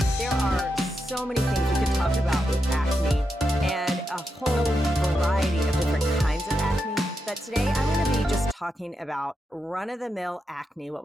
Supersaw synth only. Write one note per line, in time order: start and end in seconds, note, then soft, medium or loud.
0.01 0.11 C4 medium
0.01 0.11 G4 medium
0.01 0.11 B4 medium
0.01 0.11 D5 medium
0.01 0.11 E5 medium
0.31 0.48 C4 medium
0.31 0.48 G4 medium
0.31 0.48 B4 medium
0.31 0.48 D5 medium
0.31 0.48 E5 loud
0.50 0.59 C4 medium
0.50 0.59 G4 medium
0.50 0.59 B4 medium
0.50 0.59 D5 medium
0.50 0.59 G5 medium
1.36 1.52 C4 medium
1.36 1.52 G4 medium
1.36 1.52 B4 medium
1.36 1.52 D5 medium
1.36 1.52 E5 medium
1.56 1.83 C4 medium
1.56 1.83 G4 medium
1.56 1.83 B4 medium
1.56 1.83 D5 medium
1.56 1.83 A5 loud
1.86 2.03 C4 medium
1.86 2.03 G4 medium
1.86 2.03 B4 medium
1.86 2.03 D5 medium
1.86 2.03 G5 loud
2.05 3.09 C4 medium
2.05 3.09 G4 medium
2.05 3.09 B4 medium
2.05 3.09 D5 medium
2.05 3.09 E5 medium
3.11 3.21 D4 medium
3.11 3.21 A4 medium
3.11 3.21 C5 medium
3.11 3.21 E5 medium
3.11 3.21 F5 medium
3.41 3.58 D4 medium
3.41 3.58 A4 medium
3.41 3.58 C5 medium
3.41 3.58 E5 medium
3.41 3.58 F5 loud
3.60 3.68 D4 medium
3.60 3.68 A4 medium
3.60 3.68 C5 medium
3.60 3.68 E5 medium
3.60 3.68 F5 medium
4.46 4.61 D4 medium
4.46 4.61 A4 medium
4.46 4.61 C5 medium
4.46 4.61 E5 medium
4.46 4.61 F5 medium
4.65 4.93 D4 medium
4.65 4.93 A4 medium
4.65 4.93 C5 medium
4.65 4.93 E5 medium
4.65 4.93 F5 loud
4.95 5.12 D4 medium
4.95 5.12 A4 medium
4.95 5.12 C5 medium
4.95 5.12 E5 medium
4.95 5.12 F5 loud
5.15 5.71 D4 medium
5.15 5.71 A4 medium
5.15 5.71 C5 medium
5.15 5.71 E5 medium
5.15 5.71 F5 medium
5.73 5.80 D4 medium
5.73 5.80 A4 medium
5.73 5.80 C5 medium
5.73 5.80 E5 medium
5.73 5.80 F5 medium
5.82 6.18 D4 loud
5.82 6.18 A4 medium
5.82 6.18 C5 medium
5.82 6.18 E5 medium
5.82 6.18 F5 loud
6.20 6.31 G3 medium
6.20 6.31 D4 medium
6.20 6.31 A4 medium
6.20 6.31 A#4 medium
6.20 6.31 C5 medium
6.20 6.31 F5 medium
6.50 6.67 G3 medium
6.50 6.67 D4 medium
6.50 6.67 A4 medium
6.50 6.67 A#4 medium
6.50 6.67 C5 medium
6.50 6.67 E5 loud
6.70 6.78 G3 medium
6.70 6.78 D4 medium
6.70 6.78 A4 medium
6.70 6.78 A#4 medium
6.70 6.78 C5 medium
6.70 6.78 G5 medium
7.56 7.71 G3 medium
7.56 7.71 D4 medium
7.56 7.71 A4 medium
7.56 7.71 A#4 medium
7.56 7.71 C5 medium
7.56 7.71 F5 medium
7.75 8.03 G3 medium
7.75 8.03 D4 medium
7.75 8.03 A4 medium
7.75 8.03 A#4 medium
7.75 8.03 C5 medium
7.75 8.03 A5 loud
8.05 8.22 G3 medium
8.05 8.22 D4 medium
8.05 8.22 A4 medium
8.05 8.22 A#4 medium
8.05 8.22 C5 medium
8.05 8.22 G5 loud
8.24 8.51 G3 medium
8.24 8.51 D4 medium
8.24 8.51 A4 medium
8.24 8.51 A#4 medium
8.24 8.51 C5 medium
8.24 8.51 F5 medium